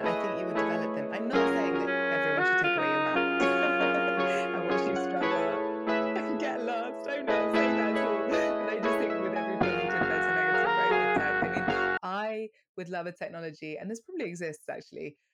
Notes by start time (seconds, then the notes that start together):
Already playing: A3 E4 G#4 B4 C#5 E5
0.04 A3 E4 G#4 B4 D#5
0.55 A3 E4 G#4 B4 C#5
1.33 F#3 C#4 F4 G#4 A#4
1.73 F#3 C#4 F4 G#4 A#4
1.87 C#4
2.38 F#4
2.64 F4
2.78 D#4
3.14 F#3 C#4 F4 G#4 A#4
3.40 F#3 C#4 F4 G#4 C#5
3.80 F#3 C#4 F4 G#4 A#4
4.17 F#3 C#4 F4 G#4 C#5
4.69 F#3 C#4 F4 G#4 C#5
4.96 F#5
5.21 A3 E4 G#4 B4 C#5
5.31 A5
5.87 A3 E4 G#4 B4 E5
7.28 A3 E4 G#4 B4 D#5
7.53 A3 E4 G#4 B4 E5
7.93 A3 E4 G#4 B4 C#5
8.31 A3 E4 G#4 B4 D#5
8.83 A3 E4 G#4 B4 C#5
9.10 E5
9.36 G#5
9.60 F#1 F#3 F4 F#4 G#4 A#4 F5
9.88 F#4
10.00 F#1 F#3 F#4 G#4 A#4 F5
10.52 F#3 F#4 G#4 A#4 F5
10.66 A#4
10.90 F#3 F#4 G#4 A#4 F5
11.16 G#1 F#4
11.42 F#1 F#4
11.56 F1
11.67 F#1 F#3 F#4 G#4 A#4 F5